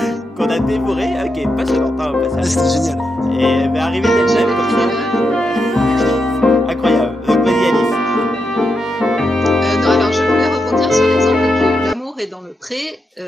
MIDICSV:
0, 0, Header, 1, 3, 480
1, 0, Start_track
1, 0, Tempo, 430108
1, 642, Time_signature, 4, 2, 24, 8
1, 13314, End_track
2, 0, Start_track
2, 0, Title_t, "Grand piano"
2, 0, Program_c, 0, 0
2, 0, Note_on_c, 0, 31, 51
2, 0, Note_on_c, 0, 43, 57
2, 439, Note_on_c, 0, 58, 84
2, 444, Note_on_c, 0, 62, 70
2, 449, Note_on_c, 0, 67, 69
2, 457, Note_on_c, 0, 69, 90
2, 564, Note_off_c, 0, 58, 0
2, 566, Note_off_c, 0, 62, 0
2, 569, Note_off_c, 0, 67, 0
2, 573, Note_off_c, 0, 69, 0
2, 607, Note_off_c, 0, 43, 0
2, 608, Note_off_c, 0, 31, 0
2, 652, Note_on_c, 0, 48, 72
2, 654, Note_on_c, 0, 36, 73
2, 933, Note_on_c, 0, 79, 57
2, 1120, Note_off_c, 0, 79, 0
2, 1132, Note_on_c, 0, 77, 65
2, 1393, Note_off_c, 0, 77, 0
2, 1411, Note_on_c, 0, 75, 60
2, 1565, Note_off_c, 0, 48, 0
2, 1566, Note_off_c, 0, 36, 0
2, 1609, Note_on_c, 0, 36, 73
2, 1610, Note_on_c, 0, 48, 72
2, 1864, Note_off_c, 0, 75, 0
2, 1880, Note_on_c, 0, 60, 83
2, 1881, Note_on_c, 0, 64, 72
2, 1889, Note_on_c, 0, 67, 69
2, 1896, Note_on_c, 0, 70, 93
2, 2006, Note_off_c, 0, 60, 0
2, 2007, Note_off_c, 0, 64, 0
2, 2011, Note_off_c, 0, 67, 0
2, 2014, Note_off_c, 0, 70, 0
2, 2371, Note_on_c, 0, 60, 72
2, 2376, Note_on_c, 0, 64, 74
2, 2384, Note_on_c, 0, 67, 71
2, 2387, Note_on_c, 0, 72, 92
2, 2492, Note_off_c, 0, 60, 0
2, 2495, Note_off_c, 0, 64, 0
2, 2499, Note_off_c, 0, 67, 0
2, 2501, Note_off_c, 0, 72, 0
2, 2525, Note_off_c, 0, 36, 0
2, 2526, Note_off_c, 0, 48, 0
2, 2575, Note_on_c, 0, 41, 70
2, 2579, Note_on_c, 0, 29, 70
2, 2853, Note_on_c, 0, 60, 79
2, 2856, Note_on_c, 0, 65, 76
2, 2865, Note_on_c, 0, 70, 78
2, 2867, Note_on_c, 0, 72, 91
2, 2974, Note_off_c, 0, 60, 0
2, 2976, Note_off_c, 0, 65, 0
2, 2980, Note_off_c, 0, 70, 0
2, 2981, Note_off_c, 0, 72, 0
2, 3062, Note_on_c, 0, 77, 58
2, 3320, Note_off_c, 0, 77, 0
2, 3345, Note_on_c, 0, 82, 63
2, 3489, Note_off_c, 0, 41, 0
2, 3491, Note_off_c, 0, 29, 0
2, 3544, Note_on_c, 0, 41, 75
2, 3545, Note_on_c, 0, 29, 75
2, 3794, Note_off_c, 0, 82, 0
2, 3812, Note_on_c, 0, 60, 84
2, 3817, Note_on_c, 0, 65, 69
2, 3827, Note_on_c, 0, 69, 77
2, 3831, Note_on_c, 0, 72, 93
2, 3935, Note_off_c, 0, 60, 0
2, 3937, Note_off_c, 0, 65, 0
2, 3942, Note_off_c, 0, 69, 0
2, 3944, Note_off_c, 0, 72, 0
2, 4029, Note_on_c, 0, 77, 59
2, 4285, Note_off_c, 0, 77, 0
2, 4301, Note_on_c, 0, 81, 62
2, 4453, Note_off_c, 0, 41, 0
2, 4454, Note_off_c, 0, 29, 0
2, 4502, Note_on_c, 0, 31, 60
2, 4507, Note_on_c, 0, 43, 57
2, 4751, Note_off_c, 0, 81, 0
2, 4774, Note_on_c, 0, 58, 69
2, 4778, Note_on_c, 0, 62, 66
2, 4781, Note_on_c, 0, 65, 60
2, 4787, Note_on_c, 0, 67, 69
2, 4790, Note_on_c, 0, 70, 79
2, 4896, Note_off_c, 0, 58, 0
2, 4897, Note_off_c, 0, 62, 0
2, 4899, Note_off_c, 0, 65, 0
2, 4902, Note_off_c, 0, 67, 0
2, 4904, Note_off_c, 0, 70, 0
2, 5257, Note_on_c, 0, 58, 76
2, 5258, Note_on_c, 0, 62, 65
2, 5260, Note_on_c, 0, 65, 63
2, 5263, Note_on_c, 0, 67, 60
2, 5270, Note_on_c, 0, 70, 80
2, 5377, Note_off_c, 0, 58, 0
2, 5377, Note_off_c, 0, 62, 0
2, 5378, Note_off_c, 0, 65, 0
2, 5380, Note_off_c, 0, 67, 0
2, 5383, Note_off_c, 0, 70, 0
2, 5720, Note_on_c, 0, 58, 76
2, 5723, Note_on_c, 0, 62, 71
2, 5726, Note_on_c, 0, 65, 68
2, 5735, Note_on_c, 0, 67, 72
2, 5736, Note_on_c, 0, 70, 80
2, 5848, Note_off_c, 0, 58, 0
2, 5849, Note_off_c, 0, 62, 0
2, 5851, Note_off_c, 0, 65, 0
2, 5856, Note_off_c, 0, 67, 0
2, 5856, Note_off_c, 0, 70, 0
2, 6197, Note_on_c, 0, 58, 69
2, 6202, Note_on_c, 0, 65, 68
2, 6203, Note_on_c, 0, 62, 64
2, 6208, Note_on_c, 0, 67, 67
2, 6217, Note_on_c, 0, 70, 85
2, 6326, Note_off_c, 0, 58, 0
2, 6329, Note_off_c, 0, 62, 0
2, 6329, Note_off_c, 0, 65, 0
2, 6332, Note_off_c, 0, 67, 0
2, 6336, Note_off_c, 0, 70, 0
2, 6370, Note_off_c, 0, 31, 0
2, 6373, Note_off_c, 0, 43, 0
2, 6419, Note_on_c, 0, 48, 62
2, 6421, Note_on_c, 0, 36, 70
2, 6687, Note_on_c, 0, 58, 70
2, 6691, Note_on_c, 0, 60, 67
2, 6695, Note_on_c, 0, 63, 68
2, 6697, Note_on_c, 0, 70, 83
2, 6698, Note_on_c, 0, 67, 64
2, 6811, Note_off_c, 0, 58, 0
2, 6813, Note_off_c, 0, 60, 0
2, 6815, Note_off_c, 0, 63, 0
2, 6816, Note_off_c, 0, 67, 0
2, 6816, Note_off_c, 0, 70, 0
2, 7165, Note_on_c, 0, 58, 95
2, 7167, Note_on_c, 0, 60, 78
2, 7172, Note_on_c, 0, 63, 84
2, 7176, Note_on_c, 0, 67, 73
2, 7177, Note_on_c, 0, 72, 96
2, 7289, Note_off_c, 0, 58, 0
2, 7290, Note_off_c, 0, 60, 0
2, 7293, Note_off_c, 0, 63, 0
2, 7295, Note_off_c, 0, 67, 0
2, 7296, Note_off_c, 0, 72, 0
2, 7628, Note_on_c, 0, 58, 95
2, 7632, Note_on_c, 0, 60, 91
2, 7640, Note_on_c, 0, 63, 84
2, 7645, Note_on_c, 0, 67, 88
2, 7648, Note_on_c, 0, 70, 99
2, 7761, Note_off_c, 0, 58, 0
2, 7762, Note_off_c, 0, 60, 0
2, 7766, Note_off_c, 0, 63, 0
2, 7769, Note_off_c, 0, 67, 0
2, 7770, Note_off_c, 0, 70, 0
2, 8121, Note_on_c, 0, 58, 92
2, 8125, Note_on_c, 0, 63, 89
2, 8126, Note_on_c, 0, 60, 81
2, 8134, Note_on_c, 0, 72, 92
2, 8137, Note_on_c, 0, 67, 72
2, 8247, Note_off_c, 0, 58, 0
2, 8249, Note_off_c, 0, 60, 0
2, 8249, Note_off_c, 0, 63, 0
2, 8253, Note_off_c, 0, 72, 0
2, 8254, Note_off_c, 0, 67, 0
2, 8286, Note_off_c, 0, 48, 0
2, 8288, Note_off_c, 0, 36, 0
2, 8328, Note_on_c, 0, 31, 66
2, 8329, Note_on_c, 0, 43, 58
2, 8609, Note_on_c, 0, 58, 67
2, 8612, Note_on_c, 0, 62, 65
2, 8617, Note_on_c, 0, 65, 74
2, 8621, Note_on_c, 0, 67, 76
2, 8622, Note_on_c, 0, 69, 87
2, 8731, Note_off_c, 0, 58, 0
2, 8732, Note_off_c, 0, 62, 0
2, 8734, Note_off_c, 0, 65, 0
2, 8736, Note_off_c, 0, 67, 0
2, 8737, Note_off_c, 0, 69, 0
2, 9084, Note_on_c, 0, 58, 71
2, 9087, Note_on_c, 0, 62, 66
2, 9089, Note_on_c, 0, 65, 70
2, 9098, Note_on_c, 0, 67, 69
2, 9098, Note_on_c, 0, 69, 78
2, 9208, Note_off_c, 0, 58, 0
2, 9209, Note_off_c, 0, 62, 0
2, 9210, Note_off_c, 0, 65, 0
2, 9214, Note_off_c, 0, 67, 0
2, 9215, Note_off_c, 0, 69, 0
2, 9551, Note_on_c, 0, 58, 72
2, 9559, Note_on_c, 0, 62, 69
2, 9566, Note_on_c, 0, 65, 72
2, 9566, Note_on_c, 0, 67, 70
2, 9571, Note_on_c, 0, 69, 84
2, 9681, Note_off_c, 0, 58, 0
2, 9685, Note_off_c, 0, 62, 0
2, 9688, Note_off_c, 0, 65, 0
2, 9688, Note_off_c, 0, 67, 0
2, 9691, Note_off_c, 0, 69, 0
2, 10040, Note_on_c, 0, 58, 73
2, 10046, Note_on_c, 0, 62, 63
2, 10049, Note_on_c, 0, 65, 64
2, 10055, Note_on_c, 0, 67, 66
2, 10060, Note_on_c, 0, 72, 76
2, 10165, Note_off_c, 0, 58, 0
2, 10168, Note_off_c, 0, 62, 0
2, 10170, Note_off_c, 0, 65, 0
2, 10172, Note_off_c, 0, 67, 0
2, 10175, Note_off_c, 0, 72, 0
2, 10200, Note_off_c, 0, 31, 0
2, 10201, Note_off_c, 0, 43, 0
2, 10253, Note_on_c, 0, 41, 67
2, 10254, Note_on_c, 0, 29, 67
2, 10523, Note_on_c, 0, 60, 70
2, 10527, Note_on_c, 0, 63, 71
2, 10531, Note_on_c, 0, 65, 61
2, 10536, Note_on_c, 0, 67, 74
2, 10541, Note_on_c, 0, 69, 83
2, 10646, Note_off_c, 0, 60, 0
2, 10649, Note_off_c, 0, 63, 0
2, 10650, Note_off_c, 0, 65, 0
2, 10653, Note_off_c, 0, 67, 0
2, 10655, Note_off_c, 0, 69, 0
2, 10994, Note_on_c, 0, 60, 86
2, 10999, Note_on_c, 0, 63, 72
2, 11001, Note_on_c, 0, 65, 81
2, 11007, Note_on_c, 0, 67, 88
2, 11008, Note_on_c, 0, 69, 100
2, 11122, Note_off_c, 0, 60, 0
2, 11124, Note_off_c, 0, 63, 0
2, 11125, Note_off_c, 0, 65, 0
2, 11128, Note_off_c, 0, 67, 0
2, 11129, Note_off_c, 0, 69, 0
2, 11471, Note_on_c, 0, 60, 67
2, 11476, Note_on_c, 0, 63, 72
2, 11478, Note_on_c, 0, 65, 68
2, 11485, Note_on_c, 0, 72, 82
2, 11488, Note_on_c, 0, 67, 68
2, 11600, Note_off_c, 0, 60, 0
2, 11603, Note_off_c, 0, 63, 0
2, 11604, Note_off_c, 0, 65, 0
2, 11607, Note_off_c, 0, 72, 0
2, 11608, Note_off_c, 0, 67, 0
2, 11959, Note_on_c, 0, 60, 83
2, 11962, Note_on_c, 0, 63, 79
2, 11964, Note_on_c, 0, 65, 79
2, 11970, Note_on_c, 0, 67, 84
2, 11971, Note_on_c, 0, 72, 86
2, 12084, Note_off_c, 0, 60, 0
2, 12085, Note_off_c, 0, 63, 0
2, 12087, Note_off_c, 0, 65, 0
2, 12090, Note_off_c, 0, 67, 0
2, 12090, Note_off_c, 0, 72, 0
2, 12123, Note_off_c, 0, 29, 0
2, 12123, Note_off_c, 0, 41, 0
2, 12171, Note_on_c, 0, 41, 59
2, 12172, Note_on_c, 0, 29, 59
2, 12437, Note_on_c, 0, 62, 76
2, 12443, Note_on_c, 0, 63, 60
2, 12449, Note_on_c, 0, 65, 71
2, 12451, Note_on_c, 0, 67, 73
2, 12453, Note_on_c, 0, 69, 78
2, 12563, Note_off_c, 0, 62, 0
2, 12565, Note_off_c, 0, 63, 0
2, 12569, Note_off_c, 0, 65, 0
2, 12570, Note_off_c, 0, 67, 0
2, 12570, Note_off_c, 0, 69, 0
2, 12930, Note_on_c, 0, 62, 77
2, 12931, Note_on_c, 0, 63, 67
2, 12936, Note_on_c, 0, 65, 64
2, 12941, Note_on_c, 0, 67, 67
2, 12943, Note_on_c, 0, 69, 90
2, 13049, Note_off_c, 0, 62, 0
2, 13049, Note_off_c, 0, 63, 0
2, 13052, Note_off_c, 0, 65, 0
2, 13054, Note_off_c, 0, 67, 0
2, 13055, Note_off_c, 0, 69, 0
2, 13314, Note_off_c, 0, 29, 0
2, 13314, Note_off_c, 0, 41, 0
2, 13314, End_track
3, 0, Start_track
3, 0, Title_t, "Horn section"
3, 0, Program_c, 1, 61
3, 0, Note_on_c, 1, 58, 56
3, 0, Note_on_c, 1, 62, 55
3, 127, Note_off_c, 1, 58, 0
3, 128, Note_off_c, 1, 62, 0
3, 4499, Note_on_c, 1, 62, 76
3, 4500, Note_on_c, 1, 70, 107
3, 4507, Note_on_c, 1, 65, 83
3, 4942, Note_off_c, 1, 70, 0
3, 4970, Note_on_c, 1, 67, 97
3, 4976, Note_off_c, 1, 62, 0
3, 4987, Note_on_c, 1, 58, 73
3, 4989, Note_on_c, 1, 62, 70
3, 5414, Note_off_c, 1, 65, 0
3, 5424, Note_off_c, 1, 67, 0
3, 5438, Note_on_c, 1, 67, 84
3, 5444, Note_off_c, 1, 58, 0
3, 5451, Note_off_c, 1, 62, 0
3, 5457, Note_on_c, 1, 58, 63
3, 5465, Note_on_c, 1, 62, 72
3, 5889, Note_off_c, 1, 67, 0
3, 5919, Note_on_c, 1, 65, 97
3, 5933, Note_off_c, 1, 58, 0
3, 5933, Note_off_c, 1, 62, 0
3, 5946, Note_on_c, 1, 58, 60
3, 5946, Note_on_c, 1, 62, 63
3, 6384, Note_off_c, 1, 62, 0
3, 6385, Note_off_c, 1, 58, 0
3, 6390, Note_on_c, 1, 67, 96
3, 6404, Note_off_c, 1, 65, 0
3, 6412, Note_on_c, 1, 63, 68
3, 6414, Note_on_c, 1, 58, 65
3, 7157, Note_off_c, 1, 67, 0
3, 7324, Note_off_c, 1, 63, 0
3, 7325, Note_off_c, 1, 58, 0
3, 8324, Note_on_c, 1, 70, 99
3, 8333, Note_on_c, 1, 62, 73
3, 8337, Note_on_c, 1, 65, 80
3, 8771, Note_off_c, 1, 70, 0
3, 8806, Note_off_c, 1, 62, 0
3, 8816, Note_on_c, 1, 67, 91
3, 8820, Note_on_c, 1, 62, 74
3, 8826, Note_on_c, 1, 58, 69
3, 9246, Note_off_c, 1, 65, 0
3, 9286, Note_off_c, 1, 67, 0
3, 9293, Note_off_c, 1, 58, 0
3, 9300, Note_off_c, 1, 62, 0
3, 9300, Note_on_c, 1, 67, 92
3, 9307, Note_on_c, 1, 58, 61
3, 9314, Note_on_c, 1, 62, 64
3, 9739, Note_off_c, 1, 67, 0
3, 9761, Note_on_c, 1, 70, 104
3, 10028, Note_on_c, 1, 69, 94
3, 10040, Note_off_c, 1, 70, 0
3, 10210, Note_off_c, 1, 58, 0
3, 10214, Note_off_c, 1, 62, 0
3, 10237, Note_off_c, 1, 69, 0
3, 10240, Note_on_c, 1, 67, 104
3, 10246, Note_on_c, 1, 60, 77
3, 10246, Note_on_c, 1, 63, 75
3, 11159, Note_off_c, 1, 60, 0
3, 11160, Note_off_c, 1, 63, 0
3, 11189, Note_on_c, 1, 69, 97
3, 11201, Note_off_c, 1, 67, 0
3, 11202, Note_on_c, 1, 63, 72
3, 11207, Note_on_c, 1, 60, 73
3, 11909, Note_off_c, 1, 69, 0
3, 12118, Note_off_c, 1, 63, 0
3, 12120, Note_off_c, 1, 60, 0
3, 12154, Note_on_c, 1, 72, 101
3, 12165, Note_on_c, 1, 63, 80
3, 12170, Note_on_c, 1, 69, 90
3, 12604, Note_off_c, 1, 72, 0
3, 12621, Note_off_c, 1, 69, 0
3, 12630, Note_off_c, 1, 63, 0
3, 12634, Note_on_c, 1, 69, 101
3, 12644, Note_on_c, 1, 63, 77
3, 12647, Note_on_c, 1, 60, 78
3, 13114, Note_off_c, 1, 69, 0
3, 13127, Note_on_c, 1, 69, 95
3, 13132, Note_off_c, 1, 63, 0
3, 13134, Note_off_c, 1, 60, 0
3, 13145, Note_on_c, 1, 63, 75
3, 13147, Note_on_c, 1, 60, 74
3, 13314, Note_off_c, 1, 60, 0
3, 13314, Note_off_c, 1, 63, 0
3, 13314, Note_off_c, 1, 69, 0
3, 13314, End_track
0, 0, End_of_file